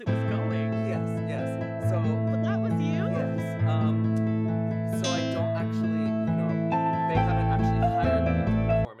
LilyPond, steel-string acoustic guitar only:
\new Staff \with { instrumentName = "Steel-string acoustic guitar" } { \time 4/4 \key a \phrygian \tempo 4 = 135 << { <a c' e' a'>4 e'8 a'4 e'8 c'8 e'8 | r4 e'8 a'4 e'8 c'8 e'8 | r4 e'8 a'4 e'8 a16 c'16 e'8 | r4 e'8 a'4 e'8 c'8 e'8 |
<a c' e' a'>4 e'4 c'8 e'8 a'8 e'8 | } \\ { a,8 a4. e2 | a,8 a4. e2 | a,8 a4. e2 | a,8 a4. e2 |
a,4 a4 e4 a4 | } >> }